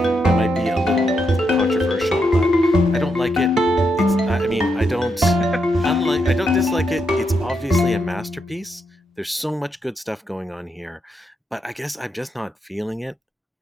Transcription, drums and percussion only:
0.15 djembe slap
0.25 djembe slap, djembe bass
0.36 djembe tone
0.56 djembe slap
0.77 djembe bass
0.87 djembe slap
1.19 djembe tone
1.28 djembe slap, djembe bass
1.49 djembe slap
1.60 djembe tone
1.81 djembe bass
2.02 djembe tone
2.12 djembe slap
2.33 djembe bass
2.44 djembe tone
2.64 djembe slap
2.75 djembe slap, djembe bass
2.86 djembe tone
3.06 djembe slap
3.27 djembe tone
3.37 djembe slap
3.67 djembe tone
3.78 djembe slap, djembe bass
3.99 djembe slap
4.10 djembe tone
4.30 djembe bass
4.50 djembe slap, djembe tone
4.60 djembe slap
4.81 djembe bass
4.91 djembe tone
5.12 djembe slap
5.22 djembe slap, djembe bass
5.33 djembe tone
5.64 djembe slap
5.75 djembe tone, djembe bass
5.85 djembe slap
6.17 djembe tone
6.27 djembe bass
6.48 djembe slap
6.58 djembe slap, djembe tone
6.68 djembe slap
6.78 djembe bass
6.89 djembe slap
6.98 djembe tone
7.09 djembe slap
7.20 djembe slap
7.30 djembe slap, djembe bass
7.40 djembe tone
7.60 djembe slap
7.71 djembe bass

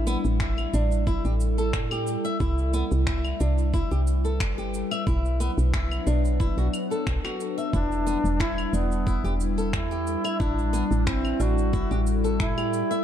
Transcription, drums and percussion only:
0.07 cabasa
0.25 cabasa
0.40 finger snap, kick, cabasa
0.58 cabasa, claves
0.74 cabasa
0.92 cabasa
1.07 kick, cabasa
1.25 cabasa
1.41 cabasa
1.58 cabasa
1.73 finger snap, kick, cabasa
1.91 cabasa, claves
2.07 cabasa
2.25 cabasa
2.40 kick, cabasa
2.58 cabasa
2.74 cabasa
2.92 cabasa
3.07 finger snap, kick, cabasa
3.25 cabasa, claves
3.40 cabasa
3.58 cabasa
3.74 kick, cabasa
3.92 cabasa
4.07 cabasa
4.25 cabasa
4.40 finger snap, kick, cabasa
4.58 cabasa
4.74 cabasa
4.91 cabasa, claves
5.07 kick, cabasa
5.25 cabasa
5.41 cabasa
5.59 cabasa
5.74 finger snap, kick, cabasa
5.91 cabasa, claves
6.07 cabasa
6.25 cabasa
6.40 kick, cabasa
6.58 cabasa
6.74 cabasa, claves
6.92 cabasa
7.07 finger snap, kick, cabasa
7.25 finger snap, cabasa, claves
7.40 cabasa
7.58 cabasa
7.73 kick, cabasa
7.92 cabasa
8.07 cabasa
8.25 cabasa
8.40 finger snap, kick, cabasa
8.58 cabasa, claves
8.74 cabasa
8.92 cabasa
9.07 kick, cabasa
9.25 cabasa
9.40 cabasa
9.58 cabasa
9.73 finger snap, kick, cabasa
9.92 cabasa
10.07 cabasa
10.25 cabasa, claves
10.40 kick, cabasa
10.59 cabasa
10.74 cabasa
10.92 cabasa
11.07 finger snap, kick, cabasa
11.25 cabasa, claves
11.40 cabasa
11.58 cabasa
11.73 kick, cabasa
11.91 cabasa
12.07 cabasa
12.25 cabasa
12.40 finger snap, kick, cabasa
12.58 cabasa, claves
12.74 cabasa
12.91 cabasa

